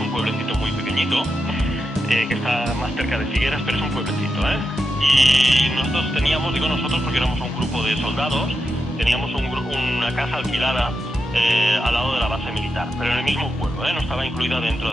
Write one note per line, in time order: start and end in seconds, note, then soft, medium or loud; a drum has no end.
0.00 0.18 C#3 medium
0.00 0.37 C#3 medium
0.00 0.21 G#3 medium
0.00 0.21 B3 loud
0.00 0.37 C#4 medium
0.00 0.21 E4 loud
0.00 0.20 B4 medium
0.04 0.40 G#3 medium
0.18 0.40 G#2 medium
0.18 0.54 C#3 medium
0.18 0.39 G#3 medium
0.18 2.28 E5 medium
0.18 crash medium
0.22 0.38 B3 medium
0.22 0.36 E4 medium
0.37 0.56 G#3 medium
0.37 0.56 B3 medium
0.37 0.58 C#4 medium
0.37 0.57 E4 medium
0.54 0.77 G#1 medium
0.54 0.89 C#3 medium
0.54 1.24 C#3 medium
0.54 1.11 G#3 medium
0.54 0.92 G#3 loud
0.54 1.09 B3 medium
0.54 0.93 C#4 medium
0.54 1.07 E4 loud
0.54 kick loud
0.54 crash medium
0.89 1.12 F#2 medium
0.89 1.24 C#3 medium
0.89 1.28 G#3 medium
0.89 crash medium
0.93 1.29 C#4 medium
1.08 1.27 G#3 medium
1.08 1.26 B3 medium
1.08 1.27 E4 medium
1.08 snare soft
1.24 1.70 E2 medium
1.24 1.60 C#3 loud
1.24 1.59 C#3 medium
1.24 1.47 G#3 medium
1.24 1.46 G#3 loud
1.24 1.44 B3 loud
1.24 tambourine loud
1.24 crash medium
1.28 1.42 C#4 loud
1.28 1.42 E4 medium
1.42 1.61 G#3 medium
1.42 1.62 B3 medium
1.42 1.61 C#4 medium
1.42 1.63 E4 medium
1.47 1.62 G#3 medium
1.59 2.14 C#3 medium
1.59 1.78 G#3 medium
1.59 muted distorted electric guitar stroke soft
1.59 kick medium
1.59 crash medium
1.63 1.78 B3 medium
1.63 1.78 E4 medium
1.78 1.96 G#3 medium
1.78 1.97 C#4 medium
1.78 muted clean electric guitar stroke medium
1.95 2.18 G#2 medium
1.95 2.30 C#3 medium
1.95 2.15 G#3 medium
1.95 2.14 C#4 medium
1.95 snare loud
1.95 crash medium
2.14 2.32 G#3 medium
2.14 2.34 C#4 medium
2.30 2.53 G#2 medium
2.30 2.63 C#3 medium
2.30 2.65 C#3 medium
2.30 2.48 G#3 medium
2.30 2.67 G#3 medium
2.30 2.49 B3 medium
2.30 2.48 E4 medium
2.30 crash medium
2.35 2.69 C#4 medium
2.49 muted clean electric guitar stroke medium
2.65 2.89 G#1 medium
2.65 2.98 C#3 medium
2.65 3.19 C#3 medium
2.65 2.99 G#3 loud
2.65 2.88 G#3 loud
2.65 3.00 B3 loud
2.65 3.01 E4 medium
2.65 tambourine loud
2.65 crash medium
2.69 2.85 C#4 loud
2.85 3.22 G#3 medium
2.85 3.19 C#4 medium
2.99 3.24 C#2 medium
2.99 3.34 C#3 medium
2.99 3.19 G#3 medium
2.99 3.18 B3 medium
2.99 3.16 E4 medium
2.99 crash medium
3.18 3.35 G#3 medium
3.18 3.35 B3 medium
3.18 3.42 C#4 medium
3.18 3.34 E4 medium
3.23 3.37 G#3 medium
3.35 3.59 G#1 medium
3.35 4.06 G#2 loud
3.35 3.71 G#2 medium
3.35 4.07 C#3 loud
3.35 3.72 D#3 medium
3.35 3.90 F#3 loud
3.35 3.90 C#4 loud
3.35 3.88 D#4 loud
3.35 4.08 E5 medium
3.35 kick loud
3.35 crash medium
3.40 3.74 G#3 loud
3.70 3.95 G#1 medium
3.70 4.07 G#2 medium
3.70 4.08 D#3 medium
3.70 crash medium
3.75 4.10 G#3 medium
3.89 4.07 F#3 medium
3.89 4.08 C#4 medium
3.89 4.09 D#4 medium
3.89 snare soft
4.06 4.61 G#2 loud
4.06 4.52 G#2 medium
4.06 4.43 G#2 medium
4.06 4.41 C#3 medium
4.06 4.28 D#3 loud
4.06 4.27 F#3 medium
4.06 4.26 C#4 loud
4.06 4.79 D#5 medium
4.06 tambourine medium
4.06 crash medium
4.10 4.24 G#3 loud
4.10 4.24 D#4 loud
4.25 4.43 D#3 medium
4.25 4.43 F#3 medium
4.25 4.43 G#3 medium
4.25 4.43 C#4 medium
4.25 4.43 D#4 medium
4.42 4.62 C#3 medium
4.42 4.62 F#3 medium
4.42 4.61 C#4 medium
4.42 4.61 D#4 medium
4.42 muted distorted electric guitar stroke medium
4.42 kick medium
4.42 crash medium
4.60 4.78 D#3 medium
4.60 4.79 G#3 medium
4.60 muted clean electric guitar stroke medium
4.77 5.00 G#1 medium
4.77 5.12 G#2 medium
4.77 4.97 D#3 medium
4.77 4.94 G#3 medium
4.77 5.15 C#5 loud
4.77 snare loud
4.77 crash medium
4.95 5.14 D#3 medium
4.95 5.15 G#3 medium
5.13 5.36 G#1 medium
5.13 5.46 G#2 medium
5.13 5.32 C#3 medium
5.13 5.47 D#3 medium
5.13 5.33 F#3 medium
5.13 5.49 G#3 medium
5.13 5.32 C#4 medium
5.13 5.32 D#4 medium
5.13 5.51 D#5 loud
5.13 crash medium
5.33 muted clean electric guitar stroke medium
5.47 5.71 D#2 medium
5.47 6.17 G#2 medium
5.47 6.01 G#2 medium
5.47 5.82 C#3 loud
5.47 5.66 D#3 loud
5.47 5.83 F#3 loud
5.47 5.64 G#3 loud
5.47 5.85 C#4 medium
5.47 5.85 D#4 loud
5.47 tambourine loud
5.47 crash medium
5.52 5.85 G#5 loud
5.65 6.02 D#3 medium
5.65 5.99 G#3 medium
5.81 6.04 D#2 loud
5.81 6.17 C#3 medium
5.81 6.02 F#3 medium
5.81 crash medium
5.86 6.01 C#4 medium
5.86 6.00 D#4 medium
5.86 6.22 F#5 loud
6.00 6.18 D#3 medium
6.00 6.18 F#3 medium
6.00 6.16 G#3 medium
6.00 6.18 C#4 medium
6.00 6.17 D#4 medium
6.17 6.42 F#1 medium
6.17 6.52 F#2 medium
6.17 6.88 F#2 medium
6.17 6.88 C#3 loud
6.17 6.54 C#3 loud
6.17 6.73 E3 medium
6.17 6.55 F#3 loud
6.17 6.72 B3 loud
6.17 6.71 E4 loud
6.17 7.22 E5 medium
6.17 kick loud
6.17 crash medium
6.52 6.75 B1 medium
6.52 6.88 F#2 medium
6.52 6.89 C#3 medium
6.52 6.91 F#3 medium
6.52 crash medium
6.72 6.89 E3 medium
6.72 6.89 B3 medium
6.72 6.90 E4 medium
6.89 7.34 B1 medium
6.89 7.26 F#2 medium
6.89 7.43 F#2 loud
6.89 7.22 C#3 loud
6.89 7.10 C#3 loud
6.89 7.08 E3 loud
6.89 7.07 F#3 loud
6.89 7.07 B3 loud
6.89 7.06 E4 loud
6.89 tambourine loud
6.89 crash medium
7.07 7.24 E3 medium
7.07 7.26 F#3 medium
7.07 7.25 B3 medium
7.07 7.25 E4 medium
7.11 7.26 C#3 medium
7.24 7.42 C#3 medium
7.24 7.41 E3 medium
7.24 7.41 B3 medium
7.24 7.41 E4 medium
7.24 muted distorted electric guitar stroke soft
7.24 kick medium
7.24 crash medium
7.42 7.59 F#3 medium
7.42 muted clean electric guitar stroke soft
7.47 7.61 C#3 medium
7.59 7.83 E1 medium
7.59 7.96 E2 medium
7.59 7.95 E3 medium
7.59 7.97 G#3 medium
7.59 7.98 B3 medium
7.59 7.98 D#4 medium
7.59 snare loud
7.59 crash medium
7.63 7.80 B2 medium
7.63 7.77 E3 loud
7.79 7.98 B2 medium
7.79 7.99 E3 medium
7.96 8.19 B1 medium
7.96 8.31 E2 medium
7.96 8.32 B2 medium
7.96 8.31 E3 medium
7.96 8.15 G#3 medium
7.96 8.15 B3 medium
7.96 8.14 D#4 medium
7.96 crash medium
8.00 8.33 E3 medium
8.15 muted clean electric guitar stroke medium
8.30 8.53 B1 medium
8.30 8.85 E2 medium
8.30 8.52 B2 medium
8.30 8.66 E3 medium
8.30 8.66 G#3 medium
8.30 tambourine loud
8.30 crash medium
8.34 8.49 E3 loud
8.34 8.68 B3 medium
8.34 8.68 D#4 loud
8.50 8.88 B2 soft
8.50 8.84 E3 medium
8.65 8.88 E1 medium
8.65 9.00 E3 medium
8.65 8.87 G#3 medium
8.65 8.86 B3 medium
8.65 8.84 D#4 medium
8.65 crash medium
8.85 9.02 B2 medium
8.85 9.01 E3 medium
8.85 9.02 G#3 medium
8.85 9.01 B3 medium
8.85 9.01 D#4 medium
9.02 9.26 B1 medium
9.02 10.78 B2 medium
9.02 10.44 B2 medium
9.02 10.78 F#3 medium
9.02 10.10 F#3 medium
9.02 10.79 G#3 medium
9.02 10.09 B3 loud
9.02 10.77 D4 loud
9.02 kick loud
9.02 ride medium
9.38 9.61 B1 medium
9.38 10.48 F#5 loud
9.38 kick medium
9.38 ride soft
9.72 9.96 B1 medium
9.72 ride medium
10.08 10.31 B1 medium
10.08 10.46 F#3 medium
10.08 10.47 B3 medium
10.08 ride medium
10.43 10.90 B1 medium
10.43 11.15 B2 medium
10.43 10.82 F#3 medium
10.43 10.78 E5 medium
10.43 snare loud
10.43 ride medium
10.48 10.79 B3 medium
10.78 11.14 B2 medium
10.78 11.14 F#3 medium
10.78 11.16 G#3 medium
10.78 11.18 B3 medium
10.78 11.13 D4 medium
10.78 11.17 D5 medium
10.78 kick medium
10.78 ride medium
10.83 11.17 F#3 medium
10.98 snare soft
11.13 11.38 B1 medium
11.13 11.84 B2 medium
11.13 11.85 B2 medium
11.13 11.84 F#3 medium
11.13 11.86 G#3 medium
11.13 11.85 D4 medium
11.13 11.85 A#4 medium
11.13 kick medium
11.13 ride medium
11.18 11.54 F#3 medium
11.18 11.51 B3 medium
11.49 11.73 B2 medium
11.49 11.85 B3 medium
11.49 ride medium
11.55 11.86 F#3 medium
11.85 12.10 E1 medium
11.85 13.27 E2 medium
11.85 12.94 B2 medium
11.85 13.65 E3 medium
11.85 13.64 G#3 loud
11.85 13.62 B3 medium
11.85 13.61 D#4 loud
11.85 13.24 G#4 medium
11.85 kick loud
11.85 ride medium
11.89 12.92 E3 medium
12.21 12.45 E1 medium
12.21 kick medium
12.21 ride medium
12.55 12.79 E1 medium
12.55 ride medium
12.91 13.15 E1 medium
12.91 13.30 E3 medium
12.91 ride medium
12.96 13.28 B2 medium
13.26 13.74 E1 medium
13.26 13.97 E2 medium
13.26 13.66 B2 medium
13.26 snare medium
13.26 ride medium
13.30 13.64 E3 medium
13.62 14.01 E3 medium
13.62 13.99 E3 medium
13.62 14.01 G#3 medium
13.62 13.97 B3 medium
13.62 13.96 D#4 medium
13.62 kick medium
13.62 ride medium
13.67 13.99 B2 medium
13.98 14.23 E1 medium
13.98 14.67 E2 medium
13.98 14.36 B2 medium
13.98 14.68 E3 medium
13.98 14.34 E3 medium
13.98 14.70 G#3 medium
13.98 14.69 B3 medium
13.98 kick medium
13.98 ride medium
14.03 14.70 D#4 medium
14.34 14.57 E2 medium
14.34 14.69 B2 medium
14.34 14.71 E3 medium
14.34 ride soft
14.69 14.90 C#2 medium
14.69 14.90 C#3 medium
14.69 14.90 G#3 medium
14.69 14.90 C#4 loud
14.69 14.90 C#4 medium
14.69 14.90 E4 loud
14.69 kick loud
14.69 ride medium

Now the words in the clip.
un pueblecito muy pequeñito, eh, que está más cerca de Figueras, pero es un pueblecito, ¿eh? Y nosotros teníamos, digo nosotros porque éramos un grupo de soldados, teníamos un, una casa alquilada eh, al lado de la base militar, pero en el mismo pueblo, ¿eh? no estaba incluida dentro